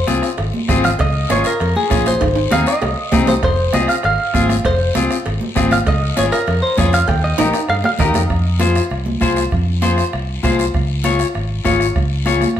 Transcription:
0.07 C2 C4 F4 G#4, bombo rim, high conga, short guiro
0.23 bombo rim, short guiro
0.38 G#1, bombo rim, cowbell, high conga, long guiro
0.54 high conga
0.68 G#1 C4 F4 G#4, bombo low, bombo rim, high conga, low conga, low timbale, short guiro
0.84 F5, bombo rim, low conga, short guiro
0.99 C#2 D#5, bombo low, bombo rim, cowbell, high conga, long guiro
1.30 G#1 C#4 F4 G#4 C#5, bombo rim, high conga, short guiro
1.44 A#4, bombo rim, short guiro
1.60 F2, bombo rim, cowbell, high conga, long guiro
1.76 G#4, high conga
1.90 A#1 C#4 F4 G#4, bombo low, bombo rim, high conga, short guiro
2.06 C5, bombo rim, high conga, short guiro
2.21 G#1, bombo low, bombo rim, cowbell, high conga, high timbale, long guiro
2.36 high timbale
2.51 D#2 C4 D#4 G#4 F5, bombo rim, high conga, low timbale, short guiro
2.66 D#5, bombo rim, short guiro
2.82 C2, bombo rim, cowbell, high conga, low timbale, long guiro
3.12 C2 C4 D#4 G#4, bombo low, bombo rim, high conga, low conga, low timbale, short guiro
3.27 C5, bombo rim, low conga, low timbale, short guiro
3.43 F1 C5, bombo low, bombo rim, cowbell, high conga, long guiro
3.73 C2 C4 F4 G#4 D#5, bombo rim, high conga, short guiro
3.88 F5, bombo rim, short guiro
4.03 G#1 F5, bombo rim, cowbell, high conga, long guiro
4.34 G#1 C4 F4 G#4, bombo low, bombo rim, high conga, short guiro
4.49 bombo rim, high conga, short guiro
4.65 F1 C5, bombo low, bombo rim, cowbell, high conga, long guiro
4.95 C2 C4 F4 G#4, bombo rim, high conga, short guiro
5.11 bombo rim, short guiro
5.25 G#1, bombo rim, cowbell, high conga, long guiro
5.41 high conga
5.56 G#1 C4 F4 G#4, bombo low, bombo rim, high conga, low conga, low timbale, short guiro
5.71 F5, bombo rim, high conga, low conga, short guiro
5.86 C#2 D#5, bombo low, bombo rim, cowbell, high conga, long guiro
6.16 G#1 C#4 F4 G#4 C#5, bombo rim, high conga, short guiro
6.32 A#4, bombo rim, short guiro
6.47 F2, bombo rim, cowbell, high conga, long guiro
6.62 C5
6.77 F2 C#4 F4 G#4 C#5, bombo low, bombo rim, high conga, short guiro
6.93 F5, bombo rim, short guiro
7.08 D#2 G5, bombo low, bombo rim, cowbell, high conga, long guiro
7.24 D#5
7.38 A#1 D#4 G4 A#4, bombo rim, high conga, high timbale, short guiro
7.53 bombo rim, high timbale, short guiro
7.69 G2 F5, bombo rim, cowbell, high conga, long guiro
7.84 F5, high conga, low timbale
7.99 D#2 D#4 G4 A#4 D#5, bombo low, bombo rim, high conga, low conga, low timbale, short guiro
8.14 F2, bombo rim, high conga, low conga, low timbale, short guiro
8.29 F2, bombo low, bombo rim, high conga, long guiro
8.59 F4 G#4 C5, bombo rim, high conga, short guiro
8.75 bombo rim, short guiro
8.90 C2, bombo rim, high conga, long guiro
9.06 high conga
9.21 C2 F4 G#4 C5, bombo low, bombo rim, high conga, short guiro
9.36 bombo rim, high conga, short guiro
9.51 F2, bombo low, bombo rim, high conga, long guiro
9.82 F4 G#4 C5, bombo rim, high conga, short guiro
9.98 bombo rim, short guiro
10.13 C2, bombo rim, high conga, long guiro
10.43 C2 F4 G#4 C5, bombo low, bombo rim, high conga, short guiro
10.59 bombo rim, short guiro
10.74 C#2, bombo low, bombo rim, high conga, long guiro
11.04 F4 G#4 C#5, bombo rim, high conga, short guiro
11.19 bombo rim, short guiro
11.34 G#1, bombo rim, high conga, long guiro
11.65 G#1 F4 G#4 C#5, bombo low, bombo rim, high conga, short guiro
11.80 bombo rim, short guiro
11.96 C#2, bombo low, bombo rim, high conga, long guiro
12.26 F4 G#4 C#5, bombo rim, high conga, short guiro
12.41 bombo rim, high conga, short guiro

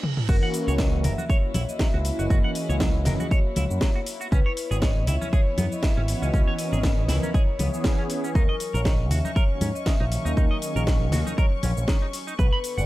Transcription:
Already playing: reverse cymbal
0.03 mid tom
0.17 mid tom
0.28 F#1 E3 A#3 C#4 E4 F#4 A#4, kick, crash, shaker
0.43 F#5
0.54 open hi-hat, shaker
0.68 C#2 C#5, shaker
0.78 F#3 D#5, kick, snare, shaker
1.04 F#1 A#4 E5, open hi-hat, low conga, shaker
1.18 F#4, high conga, shaker
1.30 C#5, kick, shaker
1.43 E3 A#3 C#4 F#4
1.54 A#1 E4, open hi-hat, high conga, shaker
1.69 D#5, shaker
1.79 F#3 E5, kick, snare, shaker
1.94 C#2 F#4
2.05 E3 A#3 C#4 E4, open hi-hat, shaker
2.19 F#1 F#4 D#5, shaker
2.30 F#1 F#4, kick, shaker
2.44 F#5
2.55 E3 A#3 C#4 G#4 D#5, open hi-hat, shaker
2.69 C#2 C#5, shaker
2.80 E3 F#3 A#3 C#4 F#4, kick, snare, shaker
3.05 F#1 E3 A#3 C#4 G#4 A#4, snare, open hi-hat, low conga, shaker
3.20 F#4, high conga, shaker
3.31 C#5, kick, shaker
3.56 C#2 E4, open hi-hat, high conga, shaker
3.70 F#2, shaker
3.81 F#3, kick, snare, shaker
3.95 F#4
4.06 open hi-hat, shaker
4.21 F#4, shaker
4.32 C#2 B3 C#4 E4 B4 C#5, kick, shaker
4.46 C#5
4.57 open hi-hat, shaker
4.71 G#1 G#4 C#5, shaker
4.82 C#3 D#5, kick, snare, shaker
5.07 C#2 E4 E5, open hi-hat, low conga, shaker
5.21 C#4, high conga, shaker
5.33 G#4 C#5, kick, shaker
5.46 E3 B3 C#4 G#4
5.58 F#2 B3, open hi-hat, high conga, shaker
5.72 D#5, shaker
5.83 C#3 E5, kick, snare, shaker
5.97 G#1 C#4
6.08 E3 B3 C#4 F#4, open hi-hat, shaker
6.22 C#2 C#4 D#5, shaker
6.34 C#2 C#4, kick, shaker
6.48 C#5
6.58 E3 B3 C#4 A#4 D#5, open hi-hat, shaker
6.73 G#1 G#4, shaker
6.83 C#3 E3 B3 C#4 G#4, kick, snare, shaker
7.09 C#2 E3 B3 C#4 E4 A#4, snare, open hi-hat, low conga, shaker
7.23 C#4, high conga, shaker
7.34 G#4 C#5, kick, shaker
7.59 C#2 E3 B3 C#4 G#4, open hi-hat, high conga, shaker
7.74 shaker
7.84 C#3, kick, snare, shaker
7.99 C#4
8.10 open hi-hat, shaker
8.24 C#4, shaker
8.35 D#2 F#3 C#4 D#4 A#4 C#6, kick, shaker
8.49 D#5
8.60 open hi-hat, shaker
8.74 A#1 A#4 C#5, shaker
8.85 D#3 D#5, kick, snare, shaker
9.11 D#2 F#4 E5, open hi-hat, low conga, shaker
9.24 D#4, high conga, shaker
9.36 A#4 C#5, kick, shaker
9.49 D#3 A#3 C#4 F#4
9.61 G#2 C#4, open hi-hat, high conga, shaker
9.75 D#5, shaker
9.86 D#3 E5, kick, snare, shaker
10.00 A#1 D#4
10.11 D#3 A#3 C#4 D#4, open hi-hat, shaker
10.25 D#2 D#4 D#5, shaker
10.37 D#2 D#4, kick, shaker
10.51 D#5
10.62 D#3 A#3 C#4 G#4 D#5, open hi-hat, shaker
10.76 A#1 A#4, shaker
10.87 D#3 A#3 C#4 F#4, kick, snare, shaker
11.12 D#2 D#3 A#3 C#4 F#4 G#4, snare, open hi-hat, low conga, shaker
11.27 D#4, high conga, shaker
11.38 A#4 C#5, kick, shaker
11.63 A#1 C#4, open hi-hat, high conga, shaker
11.77 A#1, shaker
11.88 D#3, kick, snare, shaker
12.02 D#4
12.13 open hi-hat, shaker
12.27 D#4, shaker
12.39 B1 D3 B3 B4, kick, shaker
12.53 B5
12.64 open hi-hat, shaker
12.78 F#1 D5 F#5, shaker

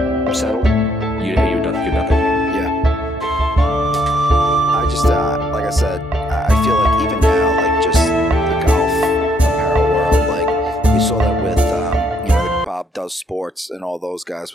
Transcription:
Already playing: C3 E4 G4 C5 D5 E5 G5
0.27 E4 C5 E5 G5, bombo rim
0.46 E4 C5 G5
0.63 A2 E4 A4 C#5 E5 A5, bombo low
1.00 E4 A4 E5 A5
1.18 E4 A4 A5
1.36 C#4 E4 A4 C#5 E5 A5, bombo low
1.74 E4 A4 E5 G5 A5
1.92 E4 A4 A5, bombo low
2.10 C#4 E4 A4 C#5 E5 A5, bombo low
2.47 E4 A4 E5 A5
2.66 E4 A4 A5
2.83 E4 A4 C#5 E5 A5, bombo low
3.21 E4 A4 E5 A5 C6
3.39 E4 A4 A5, bombo low
3.56 D3 A4 D5 F5 D6, bombo low
3.94 A4 D5 F5
4.14 D5 F5
4.30 D4 F4 A4 D5 F5, bombo low
4.68 A4 D5 F5
4.85 D5 F5, bombo low
5.03 D4 F4 A4 D5 F5, bombo low
5.40 A4 D5 F5
5.59 D5 F5
5.76 A4 D5 F5, bombo low
6.12 A4 D5 F5, bombo rim, bombo low
6.30 D5 F5, bombo low
6.48 A2 E4 A4 C#5 E5 A5 C#6, bombo low, shaker
6.85 E4 A4 E5 A5, bombo rim, bombo low
7.03 E4 A4 A5
7.21 C#4 E4 A4 C#5 E5 A5, bombo low, shaker
7.58 E4 A4 E5 A5, bombo rim
7.76 E4 A4 A5
7.94 E2 E4 A4 C#5 E5 A5, bombo low, shaker
8.31 E4 G4 A4 E5 G5 A5, bombo rim, bombo low
8.49 E4 A4 A5
8.67 C#4 E4 A4 C#5 E5 A5, bombo low, shaker
9.03 E4 A4 E5 A5, bombo rim
9.21 E4 A4 A5
9.39 D3 A4 D5 F5 A5, bombo low, shaker
9.76 A4 D5 F5, bombo rim, bombo low
9.94 D5 F5
10.11 D4 F4 A4 D5 F5, bombo low, shaker
10.48 A4 D5 F5, bombo rim
10.66 D5 F5
10.84 A2 A4 D5 F5, bombo low, shaker
11.20 A4 D5 F5, bombo rim, bombo low
11.39 D5 F5
11.56 D4 F4 A4 D5 F5, bombo low, shaker
11.92 A4 D5 F5, bombo rim, bombo low
12.10 D5 F5
12.29 F3 A4 C5 F5 C6, bombo low, shaker

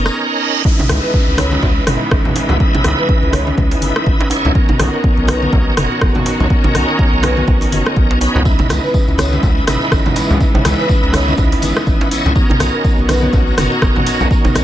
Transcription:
Already playing: F#1 D#3 B3 C#4 D#4 G#4 A#4, reverse cymbal
0.06 cross-stick, tambourine
0.65 C#3 E3 G#3 B3 C#4 D#4 E4 B4, kick, downlifter
0.79 mid tom, djembe slap, djembe tone, djembe bass
0.89 C#2, cross-stick, open hi-hat, muted conga, high conga
1.03 B4
1.13 C#4, kick
1.28 C#2 C#4, muted conga
1.38 C#5, cross-stick, open hi-hat, high conga, djembe bass
1.51 C#4, high conga
1.63 C#2, kick, muted conga, low conga
1.87 G#1 D#4 E4 B4, cross-stick, mid tom, open hi-hat, djembe tone, high conga
2.01 muted conga
2.11 G#1 C#4, kick, cross-stick, high conga
2.25 C#4, mid tom, djembe tone, low conga
2.36 open hi-hat, djembe slap
2.49 C#2, muted conga, low conga
2.60 C#4 D#4 E4 B4, kick
2.74 mid tom, djembe slap, djembe tone, djembe bass
2.84 C#2, cross-stick, open hi-hat, muted conga, high conga
2.98 B4
3.09 C#4, kick
3.23 C#2 C#4, muted conga
3.33 C#5, cross-stick, open hi-hat, high conga, djembe bass
3.47 C#4, high conga
3.57 C#2 C#4 D#4 E4 B4, kick, muted conga, djembe tone, high conga
3.71 open hi-hat, djembe slap
3.82 G#1, open hi-hat, high conga
3.96 cross-stick, muted conga
4.06 G#1 C#4, kick, djembe tone
4.21 C#4, djembe slap
4.30 D#4 E4 C#5, open hi-hat, djembe tone
4.45 C#2, muted conga, low conga
4.55 D#3 B3 C#4 D#4 F#4 A#4, kick
4.69 mid tom, djembe slap, djembe tone, djembe bass
4.79 B1, cross-stick, open hi-hat, muted conga, high conga
4.94 A#4
5.04 B3, kick
5.17 B1 B3, muted conga
5.27 B4, cross-stick, open hi-hat, high conga, djembe bass
5.42 B3, high conga
5.53 B1 B3, kick, muted conga, low conga
5.77 F#1 C#4 D#4 A#4, cross-stick, mid tom, open hi-hat, djembe tone, high conga
5.92 muted conga
6.01 F#1 B3, kick, cross-stick, high conga
6.15 B3, mid tom, djembe tone, low conga
6.26 open hi-hat, djembe slap
6.40 B1, muted conga, low conga
6.50 B3 C#4 D#4 A#4, kick
6.64 mid tom, djembe slap, djembe tone, djembe bass
6.75 B1, cross-stick, open hi-hat, muted conga, high conga
6.88 A#4
6.99 B3, kick
7.13 B1 B3, muted conga
7.23 B4, cross-stick, open hi-hat, djembe slap, high conga, djembe bass
7.37 B3, high conga
7.47 B1 B3 C#4 D#4 A#4, kick, muted conga, high conga, djembe tone
7.61 open hi-hat, djembe slap
7.72 F#1, open hi-hat, high conga
7.86 cross-stick, muted conga
7.96 B1 B3, kick, djembe tone
8.11 B3, djembe slap
8.21 C#4 D#4 B4, open hi-hat, djembe tone
8.35 C#2, muted conga, low conga
8.45 C#3 E3 G#3 B3 C#4 D#4 E4 B4, kick, tambourine
8.59 mid tom, tambourine, djembe slap, djembe tone, djembe bass
8.69 C#2, cross-stick, open hi-hat, tambourine, muted conga, high conga
8.84 B4, tambourine
8.94 C#4, kick, tambourine
9.08 C#2 C#4, tambourine, muted conga
9.18 C#5, cross-stick, open hi-hat, tambourine, high conga, djembe bass
9.33 C#4, tambourine, high conga
9.43 C#2, kick, tambourine, muted conga, low conga
9.57 tambourine
9.67 G#1 D#4 E4 B4, cross-stick, mid tom, open hi-hat, tambourine, high conga, djembe tone
9.81 tambourine, muted conga
9.92 G#1 C#4, kick, cross-stick, tambourine, high conga
10.06 C#4, mid tom, tambourine, djembe tone, low conga
10.16 open hi-hat, tambourine, djembe slap
10.30 C#2, tambourine, muted conga, low conga
10.40 C#4 D#4 E4 B4, kick, tambourine
10.55 mid tom, tambourine, djembe slap, djembe tone, djembe bass
10.65 C#2, cross-stick, open hi-hat, tambourine, muted conga, high conga
10.79 B4, tambourine
10.89 C#4, kick, tambourine
11.03 C#2 C#4, tambourine, muted conga
11.13 C#5, cross-stick, open hi-hat, tambourine, high conga, djembe bass
11.28 C#4, tambourine, high conga
11.38 C#2 D#4 E4 B4, kick, tambourine, muted conga, high conga, djembe tone
11.52 open hi-hat, tambourine, djembe slap
11.62 G#1, open hi-hat, tambourine, high conga
11.77 cross-stick, tambourine, muted conga
11.87 G#1 C#4, kick, tambourine, djembe tone
12.01 C#4, tambourine, djembe slap
12.11 D#4 E4 C#5, open hi-hat, tambourine, djembe tone
12.25 C#2, tambourine, muted conga, low conga
12.36 D#3 B3 C#4 D#4 F#4 A#4, kick, tambourine
12.49 mid tom, tambourine, djembe slap, djembe tone, djembe bass
12.60 B1, cross-stick, open hi-hat, tambourine, muted conga, high conga
12.74 A#4, tambourine
12.84 B3, kick, tambourine
12.98 B1 B3, tambourine, muted conga
13.09 B4, cross-stick, open hi-hat, tambourine, high conga, djembe bass
13.22 B3, tambourine, high conga
13.33 B1, kick, tambourine, muted conga, low conga
13.47 tambourine
13.58 F#1 C#4 D#4 A#4, cross-stick, mid tom, open hi-hat, tambourine, djembe tone, high conga
13.72 tambourine, muted conga
13.82 F#1, kick, cross-stick, tambourine, high conga
13.96 B3, mid tom, tambourine, djembe tone, low conga
14.06 open hi-hat, tambourine, djembe slap
14.21 B1, tambourine, muted conga, low conga
14.31 C#4 D#4 A#4, kick, tambourine
14.45 mid tom, tambourine, djembe slap, djembe tone, djembe bass
14.55 B1, cross-stick, open hi-hat, tambourine, muted conga, high conga

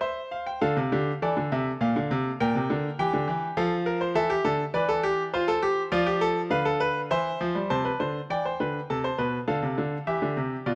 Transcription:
0.01 C5 E5
0.31 F5
0.46 G5
0.61 D3 A4 F5
0.77 C3
0.92 D3 G4
1.22 E3 A4 D5
1.37 D3
1.52 C3 E5
1.81 A#2 F5
1.96 D3
2.11 C3
2.40 A#2 A#4 G5
2.55 C3
2.70 D3
2.99 E3 G4 G5
3.13 D3
3.28 E3
3.57 F3 A4 F5
3.86 A#4
4.01 C5
4.15 E3 A4 E5
4.30 G4
4.45 D3 A4
4.74 E3 B4 D5
4.89 A4
5.03 G4
5.33 F4 C5
5.48 A4
5.63 G4
5.92 F3 F4 D5
6.06 G4
6.21 A4
6.50 D3 B4 F5
6.65 A4
6.80 B4
7.11 E3 C5 E5
7.41 F3
7.55 G3
7.70 C3 C5 A5
7.85 B4
8.00 D3 C5
8.30 E3 D5 G5
8.45 C5
8.60 D3 B4
8.90 C3 A4 A5
9.04 C5
9.18 B2 B4
9.48 D3 A4 F5
9.62 C3
9.78 D3
10.07 E3 G4 E5
10.22 D3
10.37 C3
10.66 B2 F4 D5

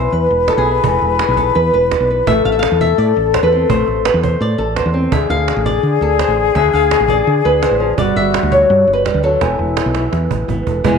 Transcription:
Already playing: E3 B4 C5 E5
0.12 E2 B4
0.31 E1
0.48 A4, cajon bass, cajon slap
0.57 B1 G#4
0.66 E4, cajon slap
0.84 E1 E3 A4, cajon bass
1.02 E1
1.19 G#4, cajon slap
1.28 B1
1.37 A4, cajon bass
1.55 E2 B4
1.73 E1 B4, cajon slap
1.91 D5, cajon bass, cajon slap
2.00 B1
2.09 B4, cajon slap
2.27 A1 A3 A4 E5, cajon bass
2.45 A1 F5
2.52 E5
2.59 F5, cajon slap
2.72 E2
2.81 E5, cajon bass
2.98 A2 D5
3.16 A1, cajon slap
3.34 C5, cajon bass, cajon slap
3.43 E2 B4
3.52 C4
3.69 A1 A3 C5, cajon bass
3.87 A1
4.05 B4, cajon slap
4.14 E2
4.23 C5, cajon bass
4.41 A2 D5
4.58 A1 A4
4.76 B3 C5, cajon bass, cajon slap
4.86 E2
4.94 C4, cajon slap
5.12 D2 D3 G#4 E5, cajon bass
5.29 D2 F5
5.48 cajon slap
5.56 A1
5.66 D5, cajon bass
5.83 D3
6.01 D2 A4, cajon slap
6.19 C5, cajon bass, cajon slap
6.28 A1
6.55 D2 D3 E5, cajon bass, cajon slap
6.73 D2 F5
6.91 cajon slap
7.00 A1
7.08 D5, cajon bass
7.27 D3
7.45 D2 B4, cajon slap
7.62 E3 C5, cajon slap
7.71 A1
7.80 F3
7.98 G1 G3 F#4 D5, cajon bass
8.16 G1 E5
8.34 cajon slap
8.43 D2
8.52 C#5, cajon bass
8.70 G2
8.87 G1, cajon slap
8.93 B4
9.05 G3, cajon bass, cajon slap
9.14 D2
9.23 F#3 A4, cajon slap
9.41 E1 E3 B3 E4, cajon bass, cajon slap
9.59 E1
9.77 cajon slap
9.86 B1
9.95 B3, cajon slap
10.13 E2, cajon slap
10.31 A1, cajon bass
10.48 G#1 B3, cajon bass
10.67 E1 A4, cajon bass
10.84 E1 E3 G#3 B3 E4 G#4, cajon bass

